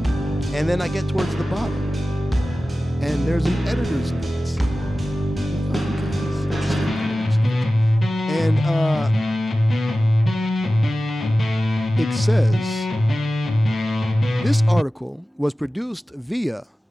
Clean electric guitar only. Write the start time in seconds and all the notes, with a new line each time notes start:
0.05 G3 B3 D4 G4
0.43 B3 D4 G4
0.81 G3 B3 D4 G4
1.19 B3 D4 G4
1.57 G3 B3 D4 G4
1.94 B3 D4 G4
2.32 E3 B3 E4 G#4
2.71 B3 E4 G#4
3.08 E3 B3 E4 G#4
3.46 B3 E4 G#4
3.84 E3 B3 E4 G#4
4.22 B3 E4 G#4
4.60 G3 B3 D4 G4
4.98 B3 D4 G4
5.35 G3 B3 D4 G4
5.74 B3 D4 G4
6.12 G3 B3 D4 G4
6.50 B3 D4 G4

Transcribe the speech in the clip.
And then I get towards the bottom, and there's an editor's note. I'm like, oh, okay, it's interesting. Editor's note. And uh, it says this article was produced via